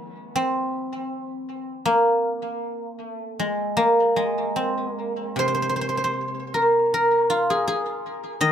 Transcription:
0.00 2.18 D#3 soft
0.00 2.15 F3 soft
0.00 1.80 G#3 soft
0.00 1.60 A#3 medium
0.00 0.35 C4 medium
0.00 0.69 D#4 medium
0.36 3.36 C4 medium
1.85 3.76 A#3 medium
3.40 3.83 G#3 medium
3.77 4.93 A#3 medium
4.16 6.60 G#3 medium
4.56 4.93 C4 medium
4.93 7.56 A#3 medium
5.36 7.68 C3 soft
5.36 5.47 C5 medium
5.48 5.54 C5 medium
5.55 5.62 C5 medium
5.62 5.69 C5 soft
5.69 5.76 C5 medium
5.76 5.81 C5 medium
5.81 5.88 C5 medium
5.89 5.97 C5 soft
5.97 6.04 C5 medium
6.04 8.02 C5 medium
6.54 6.93 A#4 medium
6.94 8.52 A#4 medium
7.30 8.52 F4 medium
7.50 7.67 G#4 medium
7.68 8.52 G#4 medium
8.41 8.52 D#3 medium
8.41 8.52 D#5 medium

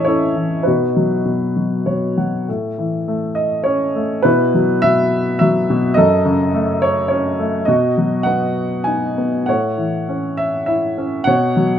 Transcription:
0.00 0.62 A2 soft
0.00 0.36 E3 soft
0.00 0.08 C#4 soft
0.00 0.08 A4 medium
0.00 0.05 C#5 medium
0.00 0.67 D#5 medium
0.00 0.68 E5 medium
0.05 0.65 C#4 soft
0.05 0.63 E4 soft
0.05 0.63 A4 soft
0.05 0.67 C#5 medium
0.36 0.65 E3 soft
0.63 1.24 B2 soft
0.63 1.82 D#4 soft
0.63 1.82 F#4 soft
0.63 1.81 B4 medium
0.96 1.55 F#3 soft
1.25 1.85 B2 soft
1.56 2.16 F#3 soft
1.86 2.46 B2 soft
1.86 2.15 C#5 soft
2.18 2.47 F#3 soft
2.18 2.46 F#5 soft
2.48 4.21 A2 soft
2.78 3.92 E3 soft
3.08 3.94 A3 soft
3.35 3.63 D#5 medium
3.64 4.23 C#4 soft
3.64 4.25 C#5 medium
3.96 4.24 A3 soft
4.22 4.82 B2 medium
4.22 5.09 E4 medium
4.22 4.84 B4 medium
4.54 5.40 F#3 soft
4.82 5.68 B2 soft
4.82 5.37 E5 loud
5.39 5.95 F#3 medium
5.39 5.92 E5 medium
5.70 5.96 B2 medium
5.94 7.64 F#2 medium
5.94 6.79 A4 medium
5.94 6.48 D#5 medium
6.25 7.36 C#3 medium
6.54 7.38 A3 medium
6.82 7.07 C#5 medium
7.08 7.66 C#4 medium
7.08 7.62 C#5 medium
7.39 7.67 A3 medium
7.65 9.44 B2 medium
7.65 8.52 F#4 medium
7.65 8.27 D#5 medium
7.98 9.15 F#3 soft
8.23 9.16 B3 soft
8.23 8.87 F#5 medium
8.84 9.46 D#4 soft
8.84 9.49 G#5 medium
9.18 9.47 B3 soft
9.46 11.23 A2 soft
9.46 10.36 C#5 medium
9.46 10.04 F#5 medium
9.78 10.94 E3 soft
10.09 10.96 C#4 soft
10.37 10.65 E5 medium
10.66 11.25 E4 soft
10.66 11.27 E5 medium
10.98 11.26 C#4 soft
11.24 11.79 B2 medium
11.24 11.79 C#5 medium
11.24 11.79 F#5 medium
11.57 11.79 F#3 soft

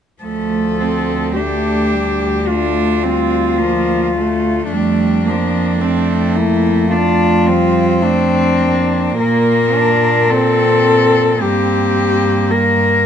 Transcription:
0.22 4.70 D2 soft
0.22 1.38 F3 soft
0.22 0.82 A3 soft
0.22 1.33 A4 soft
0.81 1.38 C4 soft
1.37 1.95 A3 soft
1.37 2.47 D4 soft
1.37 2.50 G4 medium
1.93 2.50 G3 soft
2.48 3.06 A3 soft
2.48 3.05 D4 soft
2.48 4.72 F4 medium
3.03 3.60 G3 soft
3.03 3.60 C4 soft
3.59 4.16 F3 soft
3.59 4.14 A#3 soft
4.15 4.71 A3 soft
4.15 4.74 A3 soft
4.71 9.15 F2 medium
4.71 5.29 G3 medium
4.71 5.25 A3 medium
4.71 6.37 D4 medium
5.25 5.81 F3 soft
5.25 5.82 A#3 medium
5.81 6.92 A3 medium
5.81 6.37 C4 medium
6.36 6.93 A#3 medium
6.36 6.91 E4 medium
6.91 7.48 A3 medium
6.91 7.48 D4 medium
6.91 8.03 F4 medium
7.47 8.03 G3 medium
7.47 9.18 C4 medium
8.02 8.62 A3 medium
8.02 9.18 D4 medium
8.60 10.31 A#3 soft
9.19 11.43 A#2 medium
9.19 9.77 A#3 medium
9.19 10.32 A#4 medium
9.75 10.32 D4 soft
10.30 11.42 C4 medium
10.30 11.40 C4 soft
10.30 11.43 A4 medium
11.41 13.06 G2 soft
11.41 13.06 A#3 medium
11.41 12.52 C4 soft
11.41 12.52 G4 medium
12.51 13.06 A#3 soft
12.51 13.06 A#4 medium

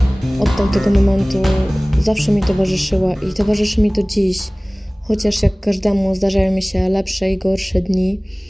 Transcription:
0.00 0.13 C2 loud
0.21 0.48 C3 loud
0.21 open hi-hat medium
0.35 closed hi-hat soft
0.46 0.73 C2 loud
0.46 kick loud
0.46 snare loud
0.46 clap medium
0.46 closed hi-hat medium
0.71 0.87 C3 medium
0.71 open hi-hat medium
0.82 closed hi-hat medium
0.95 1.11 C2 loud
0.95 kick loud
0.95 closed hi-hat medium
1.19 1.36 C3 loud
1.19 open hi-hat medium
1.33 closed hi-hat soft
1.44 1.60 C2 medium
1.44 kick loud
1.44 snare loud
1.44 clap medium
1.44 closed hi-hat medium
1.69 2.01 D2 loud
1.69 open hi-hat medium
1.82 closed hi-hat medium
1.93 kick loud
1.93 closed hi-hat medium
2.17 2.34 D3 loud
2.17 open hi-hat medium
2.30 closed hi-hat soft
2.42 2.58 D2 loud
2.42 kick loud
2.42 snare loud
2.42 clap medium
2.42 closed hi-hat medium
2.67 2.83 D3 medium
2.67 open hi-hat medium
2.78 closed hi-hat medium
2.91 3.16 D2 loud
2.91 kick loud
2.91 closed hi-hat medium
3.15 3.31 D3 loud
3.15 open hi-hat medium
3.29 closed hi-hat medium
3.40 3.56 D2 medium
3.40 kick loud
3.40 snare loud
3.40 clap loud
3.40 closed hi-hat medium
3.65 3.81 F#1 medium
3.65 open hi-hat medium
3.78 closed hi-hat medium
3.89 4.05 G1 loud
3.89 kick loud
3.89 closed hi-hat medium
4.13 4.30 G2 medium
4.13 open hi-hat medium
4.28 closed hi-hat soft
4.38 4.55 G1 loud
4.38 kick loud
4.38 snare loud
4.38 clap medium
4.38 closed hi-hat medium
4.64 4.79 G2 medium
4.64 open hi-hat medium
4.75 closed hi-hat medium
4.88 5.15 G1 loud
4.88 kick loud
4.88 closed hi-hat medium
5.12 5.29 G2 loud
5.12 open hi-hat medium
5.25 closed hi-hat soft
5.36 5.52 G1 medium
5.36 kick loud
5.36 snare loud
5.36 clap medium
5.36 closed hi-hat medium
5.61 5.77 D2 medium
5.61 open hi-hat medium
5.74 closed hi-hat medium
5.85 6.01 D#2 loud
5.85 kick loud
5.85 closed hi-hat medium
6.09 6.26 D#3 loud
6.09 open hi-hat medium
6.23 closed hi-hat soft
6.34 6.50 D#2 loud
6.34 kick loud
6.34 snare loud
6.34 clap medium
6.34 closed hi-hat medium
6.59 6.75 D#3 medium
6.59 open hi-hat medium
6.70 closed hi-hat medium
6.83 6.92 G1 loud
6.83 kick loud
6.83 closed hi-hat medium
6.96 7.04 G2 medium
7.07 7.17 G1 medium
7.07 open hi-hat medium
7.21 7.29 G2 loud
7.21 closed hi-hat soft
7.32 7.41 G1 loud
7.32 kick loud
7.32 snare loud
7.32 clap medium
7.32 closed hi-hat medium
7.46 7.53 G2 medium
7.57 7.66 G1 medium
7.57 open hi-hat medium
7.70 7.77 G2 loud
7.70 closed hi-hat medium

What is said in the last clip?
od tamtego momentu zawsze mi towarzyszyła i towarzyszy mi do dziś. Chociaż jak każdemu zdarzają mi się lepsze i gorsze dni.